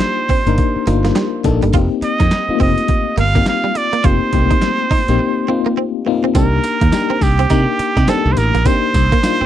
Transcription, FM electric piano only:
Already playing: A#3 D4 D#4 F4 G4
0.46 A#3 D4 D#4 A#4
0.87 A#3 D4 D#4 F4
1.44 A#3 D4 D#4 A4
1.73 A#3 C4 D#4 G4
2.49 A3 C4 D#4 F4
2.55 A#3
3.35 A#3 C4 D#4 G4
4.04 A#3 C4 D#4 G4
4.33 A3 C4 D#4 G4
4.40 A#3
5.08 A#3 C4 D#4 G4
5.48 A#3 C4 D#4 F4
6.06 A#3 C4 D#4 F4
6.35 A#3 D4 D#4 G4
6.92 A#3 D4 D#4 G4
7.50 A#3 D4 D#4 A#4
8.08 A#3 D4 D#4 G4
8.65 A#3 D4 D#4 G4
9.23 A#3 D4 D#4 F4

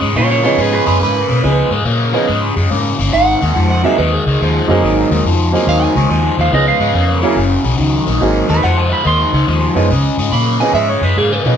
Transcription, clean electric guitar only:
0.16 F4 C#5
0.30 F4 C#5
0.44 F4 C#5
0.60 G#4 B4
0.73 G#4 B4
0.87 G#4 B4
1.03 B4
3.13 F#5
3.70 F#5
3.85 E5
3.98 B4
4.13 G#4
5.69 F5
5.83 G#5
6.41 F5
6.54 D#5
6.68 F5
8.50 B4
8.64 F#5
8.78 G#5
8.93 B5
9.07 C6
10.33 B5
10.60 G#5
10.74 E5
10.89 C#5
11.04 B4
11.18 G#4
11.33 B4

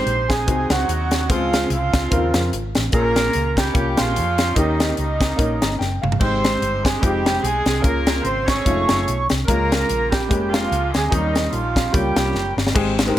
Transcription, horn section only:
Already playing: C4 D#4 G4 C5
0.30 G#3 D#4 G#4
0.73 F#3 D#4 F#4
1.30 F3 G#3 C4 F4
1.71 F3 G#3 C4 F4
2.95 A#3 C#4 F4 A#4
3.59 G3 C#4 G4
3.98 F3 G#3 C#4 F4
4.57 D#3 G3 A#3 D#4
4.98 D#3 G3 A#3 D#4
6.21 C4 D#4 G4 C5
6.84 G#3 G#4
7.00 G3 C4 D#4 G4
7.42 G#3 C4 D#4 G#4
7.80 A#3 F4 A#4
8.21 C4 C5
8.45 A3 C#4 G#4 A4 C#5
9.46 A#3 F4 A#4
10.10 G3 A#3 G4
10.49 F3 G#3 A#3 F4
10.91 G#3 G#4
11.10 D#3 G3 A#3 D#4
11.51 F3 A#3 C#4 F4
11.93 G3 A#3 C#4 G4

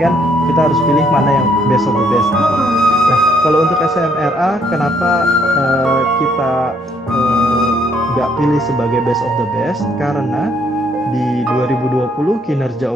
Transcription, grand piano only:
0.04 E1 E2
0.23 B2
0.42 A3
0.62 E4
0.79 D5
0.98 F#5
1.17 C#2
1.37 G#2
1.56 G#3
1.76 E4
1.95 C#5
2.13 D#5
2.32 G#1
2.52 D#2
2.71 A#3
2.90 F#4
3.08 C5
3.27 D#5
3.46 A#4
3.65 F#5
3.84 A#4
4.03 D#5
4.23 C5
4.42 A#3
4.61 A#1
4.82 F2
5.02 A#3
5.22 F4
5.43 C#5
5.64 G5
5.84 A#4
6.05 F5
6.25 A#4
6.44 G5
6.66 C#5
6.87 A#3
7.07 D#1 D#2
7.29 A#2
7.51 A#3
7.72 F4
7.92 C#5
8.14 G5
8.36 A#4
8.58 F5
8.81 A#4
9.05 G5
9.29 C#5
9.54 A#3
9.79 G#1 G#2
10.08 D#3
10.35 A#3
10.64 D#4
10.93 C5
11.22 G#5
11.47 A#4 D#5 G#5 C6 D#6
11.73 D#5
11.98 A#4
12.24 G#5
12.48 C5
12.72 A#3

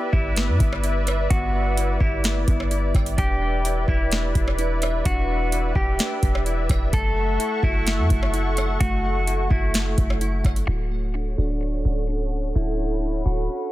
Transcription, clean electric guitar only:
0.13 E4
1.30 F#4
2.01 E4
3.18 G4
3.89 E4
5.06 F#4
5.76 G4
6.94 A4
7.64 E4
8.80 F#4
9.51 E4
10.67 F#4
11.38 D4
12.56 E4
13.26 F#4

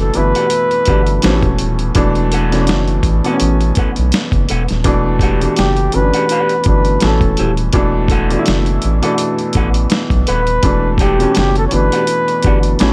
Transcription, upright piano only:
Already playing: B2 E3 A3 D4
0.14 B2 E3 A3 E4
0.87 B2 E3 A3 D4
1.22 B2 E3 A3 C#4
1.95 B2 E3 A3 D4
2.52 B2 E3 A3 C#4
2.61 D4
3.24 B2 E3 A3 B3
3.33 C#4
4.84 B2 E3 A3 D4
5.41 B2 E3 A3 D4
5.92 B2 E3 A3 C#4
6.02 D4
6.65 B2 E3 A3 D4
7.01 B2 E3 A3 C#4
7.73 B2 E3 A3 D4
8.30 B2 E3 A3 D4
8.39 E4
9.02 B2 E3 A3 D4
10.63 B2 E3 A3 D4
11.19 B2 E3 A3 C#4
11.71 B2 E3 A3 D4
12.43 B2 E3 A3 D4
12.79 B2 E3 A3 C#4

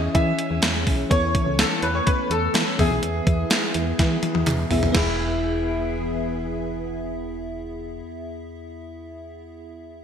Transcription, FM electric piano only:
Already playing: E3 C#4 E4 G#4 E5
1.10 E3 B3 E4 A4 C#5
2.78 E3 B3 E4 G#4 E5
4.71 B3 E4 G#4 E5
4.92 E2 B3 E4 G#4
4.97 E5

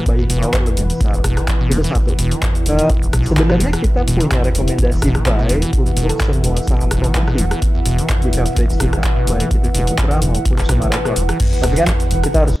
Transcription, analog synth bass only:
0.30 E1
0.77 E1
1.13 E1
1.24 E1
1.71 E1
2.19 E1
2.66 E1
3.02 E1
3.13 B1
3.60 E1
4.08 E1
4.55 E1
4.91 E1
5.02 E1
5.49 E1
5.97 E1
6.44 E1
6.80 E1
6.91 E1
7.38 E1
7.86 E1
8.33 E1
8.69 E1
8.80 E1
9.27 E1
9.75 E1
10.22 E1
10.58 E1
10.69 B1
11.16 E1
11.64 E1
12.11 E1
12.47 E1

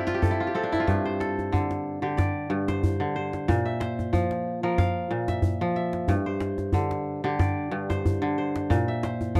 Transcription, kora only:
Already playing: F3 C4 D4 G4 A4 C5 D5
0.00 E4
0.07 F4
0.14 G4
0.22 A4
0.31 E4
0.40 F4
0.47 G4
0.55 C4 A4
0.63 D4
0.72 E4
0.80 F4
0.87 G2
1.05 C5
1.20 A4
1.52 D3
2.02 D3 G4
2.17 D5
2.50 G2
2.68 C5
3.00 D3
3.16 C5
3.48 A#2
3.65 E5
3.80 C5
4.13 F3
4.63 F3 A#4
4.78 F5
5.11 A#2
5.28 E5
5.61 F3
5.76 E5
6.09 G2
6.26 C5
6.74 D3
7.24 D3 G4
7.39 D5
7.71 G2
7.90 C5
8.22 D3
8.38 C5
8.70 A#2
8.88 E5
9.03 C5
9.35 F3

